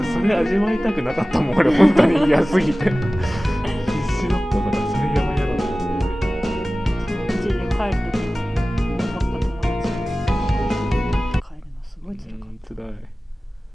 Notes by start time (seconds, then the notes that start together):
0.03 A#2 D#3 A#3 D#4 F4 A#4
0.24 G#4
0.34 A#3 D#4 F4 A#4
0.46 F#4
0.67 F4
0.77 A#3 D#4 F4 A#4
0.88 G#4
1.09 A#3 D#4 F4 F#4 A#4
1.30 A#3 D#4 F4 G#4 A#4
1.52 F#3 C#4 D#4 A#4
1.73 D#3 F#3 C#4 D#4 F#4 A#4
1.95 G#4
2.05 C#4 D#4 A#4
2.17 A#4
2.48 C#4 D#4 A#4
2.59 snare
2.70 snare
2.80 F#3 C#4 D#4 F#4 A#4, high tom
2.91 high tom
3.02 F#3 C#4 D#4 A#4, mid tom
3.13 mid tom
3.23 F#3 C#4 D#4 A#4, floor tom
3.34 floor tom
3.45 G#1 G#2 D#3 G#3 B3 D#4 G#4 B4, kick, closed hi-hat
3.66 G#1 A#4, closed hi-hat
3.76 G#3 B3 D#4 G#4
3.87 G#1 G#4 B4, snare, closed hi-hat
4.09 A#1 F#4, kick, closed hi-hat
4.19 G#3 B3 D#4 G#4
4.30 G#4, kick, closed hi-hat
4.51 G#1 G#3 B3 D#4 F#4 G#4, kick, closed hi-hat
4.73 G#1 G#3 B3 D#4 G#4, snare, closed hi-hat
4.94 C#2 G#3 B3 D#4 G#4 A#4, closed hi-hat
5.15 D#2 D#3 F#3 C#4 D#4 F#4 A#4, kick, closed hi-hat
5.37 D#2 G#4, kick, closed hi-hat
5.48 C#4 D#4 A#4
5.58 D#2 F#4 G#4, snare, closed hi-hat
5.80 F2, closed hi-hat
5.90 C#4 D#4 A#4
6.01 A#4, kick, closed hi-hat
6.22 D#2 F#3 C#4 D#4 F#4 A#4, kick, closed hi-hat
6.43 D#2 F#3 C#4 D#4 A#4, snare, closed hi-hat
6.64 G#1 F#3 C#4 D#4 A#4, closed hi-hat
6.86 A#1 A#2 D#3 A#3 D#4 F4 A#4, kick, closed hi-hat
7.08 A#1 G#4, closed hi-hat
7.17 A#3 D#4 F4 A#4
7.29 A#1 F#4, snare, closed hi-hat
7.50 B1 F4, kick, closed hi-hat
7.60 A#3 D#4 F4 A#4
7.71 G#4, kick, closed hi-hat
7.92 A#1 A#3 D#4 F4 F#4 A#4, kick, closed hi-hat
8.14 A#1 A#3 D#4 F4 G#4 A#4, snare, closed hi-hat
8.35 G#1 A#3 D#4 F4 A#4, closed hi-hat
8.56 A#1 A#2 D#3 A#3 D#4 F4 A#4, kick, closed hi-hat
8.78 A#1 G#4, kick, closed hi-hat
8.88 A#3 D#4 F4 A#4
8.99 A#1 A#4, snare, closed hi-hat
9.20 B1, kick, closed hi-hat
9.31 A#3 D#4 F4 A#4
9.42 kick, closed hi-hat
9.63 A#1 A#3 D#4 F4 A#4, kick, closed hi-hat
9.84 A#1 A#3 D#4 F4 A#4, snare, closed hi-hat
10.05 F#1 A#3 D#4 F4 G#4 A#4, open hi-hat
10.27 G#1 G#2 D#3 F#3 B3 D#4 G#4 B4, kick, crash, tambourine
10.48 G#1 A#4, kick, ride, tambourine
10.58 F#3 B3 D#4 G#4
10.70 G#1 G#4 B4, snare, ride, tambourine
10.91 A#1 F#3 B3 D#4 F#4 G#4, kick, ride, tambourine
11.12 G#4 B4, kick, ride
11.33 G#1 F#3 B3 D#4 F#4 G#4, kick, ride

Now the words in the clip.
それ味わいたくなかったもん俺本当に。嫌すぎて必死だった。だからそれは嫌だと思って。そう一時で帰る時に残った友達に「頑張ってね」って言って帰るのすごい辛かっうん辛い。